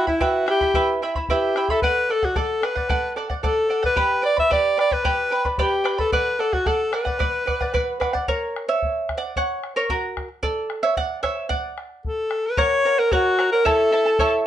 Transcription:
0.07 alto saxophone E4, charango E4 E5 B5, bombo low
0.20 charango E4 B4 E5 G5 B5, alto saxophone F#4, bombo low
0.46 charango E4 E5 G5 B5, alto saxophone G4, bombo rim
0.61 charango E4 E5 B5, bombo low
0.74 charango E4 B4 E5 G5 B5, bombo low
1.02 charango E4 E5 G5 B5
1.15 charango E4 E5 B5, bombo low
1.29 charango E4 B4 E5 G5 B5, alto saxophone G4, bombo low
1.56 charango E4 E5 G5 B5, bombo rim
1.69 charango E4 E5 B5, alto saxophone A4, bombo low
1.82 charango A4 D5 F#5, alto saxophone B4, bombo low
2.10 charango A4 D5 F#5, alto saxophone A4
2.23 alto saxophone F#4, charango D5 F#5, bombo low
2.36 charango A4 D5 F#5, alto saxophone A4, bombo low
2.62 charango A4 D5 F#5, alto saxophone B4, bombo rim
2.75 charango D5 F#5, bombo low
2.89 charango A4 D5 F#5, bombo low
3.16 charango A4 D5 F#5
3.30 charango D5 F#5, bombo low
3.43 charango A4 D5 F#5, alto saxophone A4, bombo low
3.69 charango A4 D5 F#5
3.83 alto saxophone B4, charango D5 F#5, bombo low
3.96 charango G4 B4 D5 G5 B5, bombo low
4.22 charango B4 D5 G5 B5, alto saxophone D5
4.36 charango B4 D5 B5, alto saxophone E5, bombo low
4.50 charango G4 B4 D5 G5 B5, alto saxophone D5, bombo low
4.77 charango B4 D5 G5 B5, alto saxophone D5, bombo rim
4.91 charango B4 D5 B5, alto saxophone B4, bombo low
5.05 charango G4 B4 D5 G5 B5, bombo low
5.31 charango B4 D5 G5 B5
5.45 charango B4 D5 B5, bombo low
5.58 charango G4 B4 D5 G5 B5, alto saxophone G4, bombo low
5.84 charango B4 D5 G5 B5, bombo rim
5.98 alto saxophone A4, charango B4 D5 B5, bombo low
6.12 charango A4 D5 F#5, alto saxophone B4, bombo low
6.39 charango A4 D5 F#5, alto saxophone A4
6.53 alto saxophone F#4, charango D5 F#5, bombo low
6.66 charango A4 D5 F#5, alto saxophone A4, bombo low
6.92 charango A4 D5 F#5, alto saxophone B4, bombo rim
7.05 charango D5 F#5, bombo low
7.19 charango B4 D5 F#5, bombo low
7.46 charango B4 D5 F#5, bombo low
7.61 charango D5 F#5, bombo low
7.74 charango B4 D5 F#5, bombo low
8.00 charango B4 D5 F#5, bombo rim, bombo low
8.13 charango D5 F#5, bombo low
8.28 charango A#4 C#5, bombo low
8.56 bombo rim
8.69 charango C#5 E5
8.82 bombo low
9.09 bombo rim, bombo low
9.17 charango D5 F#5
9.36 charango C#5 F#5, bombo low
9.64 bombo rim
9.76 charango A#4 C#5
9.89 charango F#4 A#4, bombo low
10.17 bombo rim, bombo low
10.43 charango A4 D5, bombo low
10.70 bombo rim
10.83 charango C#5 E5
10.97 charango D5 F#5, bombo low
11.23 charango C#5 E5, bombo rim, bombo low
11.49 charango D5 F#5, bombo low
11.78 bombo rim
12.05 alto saxophone A4, bombo low
12.31 bombo rim
12.46 alto saxophone B4
12.57 charango A#4 C#5 F#5, alto saxophone C#5, bombo low
12.85 charango A#4 C#5 F#5
12.99 alto saxophone A#4, charango C#5 F#5
13.12 alto saxophone F#4, charango A#4 C#5 F#5, bombo low
13.38 charango A#4 C#5 F#5, bombo rim
13.52 alto saxophone A#4, charango C#5 F#5
13.65 charango E4 A4 C#5 E5 A5, alto saxophone A4, bombo low
13.92 charango E4 A4 E5 A5
14.06 charango E4 A4 A5
14.19 charango E4 A4 C#5 E5 A5, bombo low

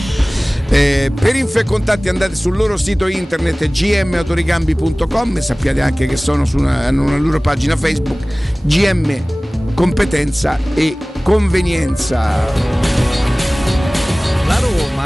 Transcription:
0.09 analog synth lead A4, kick
0.19 analog synth lead C4, snare, closed hi-hat
0.33 detuned saw bass A1, closed hi-hat
0.44 closed hi-hat
0.58 kick
0.69 closed hi-hat
0.82 analog synth lead D4
0.93 detuned saw bass A2, kick, closed hi-hat
1.17 analog synth lead C4, snare, closed hi-hat
1.32 detuned saw bass E2, closed hi-hat
1.42 analog synth lead A4, closed hi-hat
1.56 detuned saw bass A2, snare
1.67 analog synth lead A3, kick, closed hi-hat
1.81 analog synth lead C4, snare
1.91 detuned saw bass A1, analog synth lead G3, closed hi-hat
2.06 analog synth lead A4, kick
2.16 analog synth lead C4, snare, closed hi-hat
2.30 detuned saw bass A1, closed hi-hat
2.41 closed hi-hat
2.55 kick
2.65 closed hi-hat
2.79 analog synth lead D4, kick
2.89 detuned saw bass E2, closed hi-hat
3.14 analog synth lead C4, snare, closed hi-hat
3.39 detuned saw bass D2, analog synth lead A4, snare, closed hi-hat
3.53 snare, closed hi-hat
3.63 analog synth lead D4, kick, closed hi-hat
3.78 analog synth lead F#4
3.88 detuned saw bass D2, analog synth lead C4, closed hi-hat
4.02 analog synth lead D5, kick
4.13 analog synth lead F#4, snare, closed hi-hat
4.26 detuned saw bass D2, closed hi-hat
4.37 closed hi-hat
4.51 kick
4.62 closed hi-hat
4.77 analog synth lead G4
4.86 detuned saw bass D1, kick, closed hi-hat
5.11 analog synth lead F#4, snare, closed hi-hat
5.25 detuned saw bass A1, closed hi-hat
5.36 analog synth lead D5, closed hi-hat
5.49 detuned saw bass D1, snare
5.60 analog synth lead D4, kick, closed hi-hat
5.74 analog synth lead F#4, snare
5.85 detuned saw bass D2, analog synth lead C4, closed hi-hat
5.99 analog synth lead D5, kick
6.09 analog synth lead F#4, snare, closed hi-hat
6.23 detuned saw bass D2, closed hi-hat
6.34 closed hi-hat
6.48 kick
6.59 closed hi-hat
6.73 analog synth lead G4, kick
6.83 detuned saw bass D1, closed hi-hat
7.08 analog synth lead F#4, snare, closed hi-hat
7.22 detuned saw bass A1
7.32 analog synth lead D5, closed hi-hat
7.46 detuned saw bass A2
7.57 analog synth lead A3, kick, closed hi-hat
7.71 analog synth lead C4
7.81 detuned saw bass A1, analog synth lead G3, closed hi-hat
7.95 analog synth lead A4, kick
8.06 analog synth lead C4, snare, closed hi-hat
8.20 detuned saw bass A1, closed hi-hat
8.31 closed hi-hat
8.45 kick
8.55 closed hi-hat
8.69 analog synth lead D4
8.80 detuned saw bass A2, kick, closed hi-hat
9.04 analog synth lead C4, snare, closed hi-hat
9.18 detuned saw bass E2, closed hi-hat
9.28 analog synth lead A4, closed hi-hat
9.43 detuned saw bass A2, snare
9.53 analog synth lead A3, kick, closed hi-hat
9.68 analog synth lead C4, snare
9.78 detuned saw bass A1, analog synth lead G3, closed hi-hat
9.92 analog synth lead A4, kick
10.03 analog synth lead C4, snare, closed hi-hat
10.17 detuned saw bass A1, closed hi-hat
10.27 closed hi-hat
10.41 kick
10.52 snare, closed hi-hat
10.59 snare, closed hi-hat
10.66 analog synth lead D4, snare, closed hi-hat
10.71 snare, closed hi-hat
10.76 snare, closed hi-hat
10.91 closed hi-hat
11.01 analog synth lead C4, snare, closed hi-hat
11.15 detuned saw bass E1, snare, closed hi-hat
11.25 detuned saw bass D2, analog synth lead A4, closed hi-hat
11.40 closed hi-hat
11.50 tonewheel organ D3 C4 G4, analog synth lead D4, kick, closed hi-hat
11.64 analog synth lead F#4
11.75 detuned saw bass D2, analog synth lead C4, closed hi-hat
11.89 analog synth lead D5, kick
11.99 analog synth lead F#4, snare, closed hi-hat
12.13 detuned saw bass D2, closed hi-hat
12.24 closed hi-hat
12.38 kick
12.48 closed hi-hat
12.62 analog synth lead G4
12.73 detuned saw bass D1, kick, closed hi-hat
12.98 analog synth lead F#4, snare, closed hi-hat
13.12 detuned saw bass A1, closed hi-hat
13.22 analog synth lead D5, closed hi-hat
13.36 detuned saw bass D1, snare
13.47 analog synth lead D4, kick, closed hi-hat
13.61 analog synth lead F#4, snare
13.72 detuned saw bass D2, analog synth lead C4, closed hi-hat
13.86 analog synth lead D5, kick
13.96 analog synth lead F#4, snare, closed hi-hat
14.10 detuned saw bass D2, closed hi-hat
14.21 closed hi-hat
14.35 kick
14.45 closed hi-hat
14.59 analog synth lead G4, kick
14.70 detuned saw bass D1, closed hi-hat

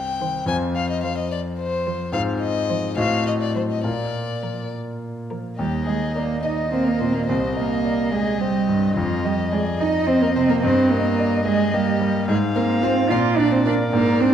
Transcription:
Already playing: grand piano C2 C4 G4 C5, violin G5
0.20 cello D#3, violin C5
0.46 grand piano F2 C4 F4 C5, violin G#5
0.75 violin F5
0.90 violin D#5
1.03 cello F3, violin C5 F5
1.18 violin D#5
1.32 violin D5
1.60 violin C5
1.86 cello F3, violin C5
2.12 grand piano G#2 C4 F4 C5, violin F5
2.41 violin D#5
2.70 cello F3, violin C5
2.97 grand piano A2 C4 F#4 D#5, violin F5
3.27 violin D#5
3.42 violin D5
3.55 cello F#3, violin C5
3.71 violin D#5
3.83 grand piano A#2 A#3 F4 F5, violin D5
4.43 cello F3, violin A#4
5.30 cello F3, violin A#4
5.59 grand piano D#2, cello G3, violin G4 D#5
5.86 cello G#3, violin G#4, grand piano D#5
6.15 cello A#3, violin A#4, grand piano D5
6.43 cello D#4, violin D#5, grand piano D#5
6.71 grand piano A#3, cello C4, violin C5
6.84 cello A#3, violin A#4
6.99 grand piano A#2, cello C4, violin C5
7.14 cello A#3, violin A#4
7.27 grand piano C2, cello C4, violin C5 D#5
7.56 cello A#3, violin A#4, grand piano D#5
7.85 grand piano D5
8.12 cello G#3, violin G#4, grand piano D#5
8.41 cello G3, grand piano C4, violin G4
8.69 grand piano G2
8.97 grand piano F2, cello F3, violin F4 D#5
9.25 cello G3, violin G4, grand piano D#5
9.52 cello G#3, violin G#4, grand piano D5
9.80 cello D#4, grand piano D#5, violin D#5
10.07 cello C4, grand piano C4, violin C5
10.22 cello A#3, violin A#4
10.35 grand piano C3, cello C4, violin C5
10.49 cello A#3, violin A#4
10.63 grand piano G2, cello C4, violin C5 D#5
10.90 cello A#3, violin A#4, grand piano D#5
11.19 grand piano D5
11.45 cello G#3, violin G#4, grand piano D#5
11.74 cello G3, grand piano A#3, violin G4
12.01 grand piano G3
12.28 grand piano G#2, cello G#3, violin G#4 F5
12.55 cello A#3, grand piano C4, violin A#4
12.83 cello C4, grand piano F4 C5, violin C5
13.10 grand piano A#2, cello F4, violin D5 F5
13.38 grand piano D4, cello D4, violin D5
13.52 cello C4, violin C5
13.65 cello D4, grand piano F4 A#4, violin D5
13.93 grand piano G#2, cello A#3, violin A#4
14.20 cello C4, grand piano D4, violin C5

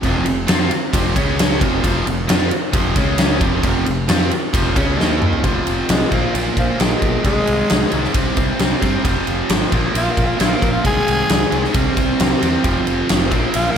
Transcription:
0.03 fingered electric bass F1, overdriven electric guitar F2 C3 F3, kick, ride
0.25 fingered electric bass F1, overdriven electric guitar F2 C3, ride
0.47 fingered electric bass F2, overdriven electric guitar F3 C4 F4, snare, ride
0.71 ride
0.93 fingered electric bass F1, overdriven electric guitar F2 C3 F3, kick, ride
1.15 fingered electric bass C#2, overdriven electric guitar C#3 G#3 C#4, kick, ride
1.39 snare, ride
1.60 fingered electric bass F1, overdriven electric guitar F2 C3 F3, kick, ride
1.83 fingered electric bass F1, overdriven electric guitar F2 C3 F3, kick, ride
2.05 fingered electric bass F1, overdriven electric guitar F2 C3, ride
2.28 fingered electric bass F2, overdriven electric guitar F3 C4 F4, snare, ride
2.51 ride
2.72 fingered electric bass F1, overdriven electric guitar F2 C3 F3, kick, ride
2.96 fingered electric bass C#2, overdriven electric guitar C#3 G#3 C#4, kick, ride
3.18 snare, ride
3.40 fingered electric bass F1, overdriven electric guitar F2 C3 F3, kick, ride
3.63 fingered electric bass F1, overdriven electric guitar F2 C3 F3, kick, ride
3.85 fingered electric bass F1, overdriven electric guitar F2 C3, ride
4.08 fingered electric bass F2, overdriven electric guitar F3 C4 F4, snare, ride
4.31 ride
4.53 fingered electric bass F1, overdriven electric guitar F2 C3 F3, kick, ride
4.75 fingered electric bass C#2, overdriven electric guitar C#3 G#3 C#4, kick, ride
4.98 fingered electric bass D#2, overdriven electric guitar D#3 A#3 D#4, snare
5.22 mid tom
5.33 floor tom
5.42 fingered electric bass F1, overdriven electric guitar F2 C3 F3, kick, ride
5.67 fingered electric bass F1, ride
5.89 fingered electric bass C2, tenor saxophone G#3, snare, ride
6.10 fingered electric bass A#1, overdriven electric guitar A#2 F3 A#3, kick, ride
6.14 tenor saxophone F3
6.34 fingered electric bass A#1, ride
6.57 fingered electric bass A#1, tenor saxophone F3, kick, ride
6.78 fingered electric bass A#1, overdriven electric guitar A#2 F3 A#3, snare, ride
6.82 tenor saxophone G#3
7.02 fingered electric bass B1, kick, ride
7.23 fingered electric bass C2, overdriven electric guitar G#2 D#3 G#3, tenor saxophone G#3, kick, ride
7.47 fingered electric bass C2, ride
7.70 fingered electric bass C2, snare, ride
7.90 fingered electric bass C2, overdriven electric guitar G#2 D#3 G#3, ride
8.04 snare
8.13 fingered electric bass C2, overdriven electric guitar C3 G3 C4, kick, ride
8.37 fingered electric bass C2, kick, ride
8.59 fingered electric bass C2, snare, ride
8.81 fingered electric bass G2, overdriven electric guitar C3 G3 C4, kick, ride
9.03 fingered electric bass F1, overdriven electric guitar F2 C3 F3, kick, ride
9.27 fingered electric bass F1, ride
9.49 fingered electric bass G#1, snare, ride
9.72 fingered electric bass A#1, overdriven electric guitar A#2 F3 A#3, kick, ride
9.95 fingered electric bass A#1, tenor saxophone F4, ride
10.12 tenor saxophone A#3
10.17 fingered electric bass A#1, kick, ride
10.27 tenor saxophone F4
10.38 fingered electric bass A#1, overdriven electric guitar A#2 F3 A#3, tenor saxophone F4, snare, ride
10.56 tenor saxophone A#3
10.62 fingered electric bass A#1, kick, ride
10.72 tenor saxophone F4
10.83 fingered electric bass C2, overdriven electric guitar G#2 D#3 G#3, tenor saxophone G#4, kick, ride
11.08 fingered electric bass C2, ride
11.29 fingered electric bass C2, snare, ride
11.51 fingered electric bass C2, overdriven electric guitar G#2 D#3 G#3, ride
11.64 snare
11.73 fingered electric bass C2, overdriven electric guitar C3 G3 C4, kick, ride
11.97 fingered electric bass C2, kick, ride
12.20 fingered electric bass C2, snare, ride
12.41 fingered electric bass E2, overdriven electric guitar C3 G3 C4, ride
12.62 fingered electric bass F1, overdriven electric guitar F2 C3 F3, kick, ride
12.87 fingered electric bass F1, ride
13.09 fingered electric bass F1, snare, ride
13.31 fingered electric bass A#1, overdriven electric guitar A#2 F3 A#3, kick, ride
13.54 fingered electric bass A#1, tenor saxophone F4, ride
13.71 tenor saxophone A#3

